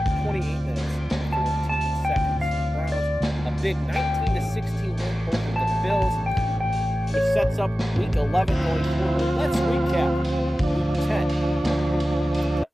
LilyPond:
<<
  \new Staff \with { instrumentName = "Electric slide guitar" } { \time 12/8 \key d \minor \tempo 4. = 57 g''4.~ g''16 a''8 a''8 g''8 f''8. d''8 r4 g''8~ | g''4.~ g''16 a''8 a''8 g''8 g''8. cis''8 r4. | r1. | }
  \new Staff \with { instrumentName = "Tonewheel organ" } { \time 12/8 \key d \minor << { <c' f' d''>1. | <a g' cis''>1. | r4 <e' f'>4. c'8 d'8 d'2~ d'8 | } \\ { r1. | r1. | <f c' e'>1. | } >> }
  \new Staff \with { instrumentName = "Fingered electric bass" } { \clef bass \time 12/8 \key d \minor d,4. d,4. d,4. d,4. | a,,4. a,,4. a,,4. a,,4. | d,4. d,4. d,4. d,4. | }
  \new DrumStaff \with { instrumentName = "Drums" } \drummode { \time 12/8 <hh bd>8 hh8 <hh sn>8 <hh sn>8 hh8 hh8 <hh bd>8 hh8 hh8 <hh sn>8 hh8 <hh sn>8 | <hh bd>8 hh8 <hh sn>8 <hh sn>8 hh8 <hh bd>8 <hh bd>8 hh8 hh8 bd8 sn16 toml16 bd8 | <cymc bd>8 cymr8 cymr8 <cymr sn>8 cymr8 cymr8 <bd cymr>8 cymr8 cymr8 <cymr sn>8 cymr8 cymr8 | }
>>